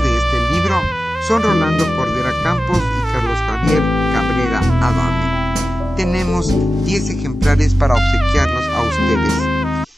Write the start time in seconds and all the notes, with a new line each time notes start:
Already playing: B1 F3 A3 B3 D4 F4
0.00 D5
0.52 F2, snare
0.68 C5
0.83 E2, brush sweep
0.92 B4
1.15 C5
1.38 D5
1.47 E3 G#3 B3 D4 F#4
1.64 D#5
1.78 brush sweep, snare, hi-hat pedal
1.88 D5
2.09 D2
2.41 B1
2.58 C5
2.72 A1, brush sweep, snare
2.80 B4
3.04 A4
3.26 G4
3.52 F#4
3.63 E3 A3
3.67 B4, brush sweep, snare, hi-hat pedal
3.72 C4 G4
4.45 F#4
4.61 E1, brush sweep, snare
4.70 E4
5.08 A5
5.33 G5
5.55 E5, brush sweep, snare, hi-hat pedal
5.80 D5
6.04 C5
6.18 snare
6.28 A4
6.45 G#1 D#3 G#3
6.49 C4 D4, brush sweep, snare
6.55 F#4
7.41 F#1, brush sweep, snare, hi-hat pedal
7.95 F5
8.21 D5
8.36 D#2, brush sweep
8.45 D#5
8.69 D5
8.91 C5
8.98 G#3 C4 F4
9.15 A#4
9.29 brush sweep, snare, hi-hat pedal
9.39 C5
9.64 D#4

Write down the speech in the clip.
de este libro son Rolando Cordera Campos y Carlos Javier Cabrera Adame. Tenemos diez ejemplares para obsequiarlos a ustedes.